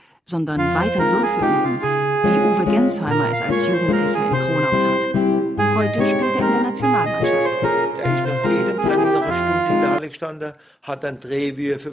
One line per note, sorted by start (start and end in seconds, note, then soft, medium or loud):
0.56 0.89 F2 soft
0.56 0.81 F4 medium
0.80 0.98 C5 medium
0.98 1.21 G#3 soft
0.98 1.22 C4 soft
0.98 1.22 D#4 soft
0.98 1.22 F4 soft
0.98 1.22 A#4 medium
1.23 1.42 G#4 medium
1.41 1.64 G#3 soft
1.41 1.64 C4 soft
1.41 1.64 D#4 soft
1.41 1.64 F4 medium
1.41 1.65 G4 medium
1.64 1.84 F4 medium
1.82 2.15 C#3 medium
1.82 2.62 G#4 medium
2.24 2.47 G#3 soft
2.24 2.47 C4 soft
2.24 2.47 C#4 soft
2.24 2.47 F4 medium
2.66 2.88 G#3 medium
2.66 2.89 C4 medium
2.66 2.89 C#4 medium
2.66 2.89 F4 medium
3.07 3.39 A#2 medium
3.07 3.32 A#4 medium
3.33 3.49 F5 medium
3.48 3.71 G#3 soft
3.48 3.71 A#3 soft
3.48 3.71 C#4 soft
3.48 3.72 F4 medium
3.48 3.73 C#5 medium
3.73 3.92 C5 medium
3.88 4.12 G#3 medium
3.88 4.12 A#3 soft
3.88 4.12 C#4 soft
3.88 4.13 F4 medium
3.92 4.14 A#4 medium
4.14 4.33 G#4 medium
4.31 4.63 C3 soft
4.31 5.11 C5 medium
4.72 4.95 G3 soft
4.72 4.96 C4 soft
4.72 4.96 E4 soft
4.72 4.96 G4 medium
5.14 5.37 G3 soft
5.14 5.37 C4 soft
5.14 5.38 E4 soft
5.14 5.38 G4 medium
5.57 5.89 G#2 soft
5.57 5.81 G#4 medium
5.80 5.99 D#5 medium
5.98 6.21 G#3 soft
5.98 6.21 C4 soft
5.98 6.21 D#4 soft
5.98 6.21 G4 soft
5.98 6.22 C#5 medium
6.22 6.39 C5 medium
6.39 6.62 G#3 soft
6.39 6.62 C4 soft
6.39 6.62 D#4 soft
6.39 6.62 G4 soft
6.39 6.62 A#4 medium
6.80 7.12 A#2 soft
6.80 7.05 G#4 medium
7.06 7.22 D#5 medium
7.20 7.44 A#3 soft
7.20 7.44 C#4 soft
7.20 7.44 F4 soft
7.20 7.45 G#4 medium
7.20 7.46 C#5 medium
7.45 7.64 C5 medium
7.62 7.85 A#3 soft
7.62 7.85 C#4 soft
7.62 7.86 F4 soft
7.62 7.86 G#4 medium
7.62 7.84 A#4 medium
8.03 8.36 C3 medium
8.03 8.25 F4 medium
8.25 8.46 C5 medium
8.44 8.67 G#3 soft
8.44 8.68 C4 soft
8.44 8.68 F4 soft
8.44 8.68 G#4 medium
8.44 8.78 A#4 medium
8.78 8.88 G#4 medium
8.84 9.08 A#3 soft
8.84 9.08 C4 soft
8.84 9.09 E4 soft
8.84 9.09 G4 medium
8.89 8.96 G4 medium
8.97 9.03 G#4 medium
9.04 9.21 G4 medium
9.21 9.30 E4 medium
9.27 9.60 F2 medium
9.27 9.98 F4 medium
9.70 9.93 G#3 soft
9.70 9.93 C4 soft
9.70 9.93 D#4 soft
9.70 9.93 F4 medium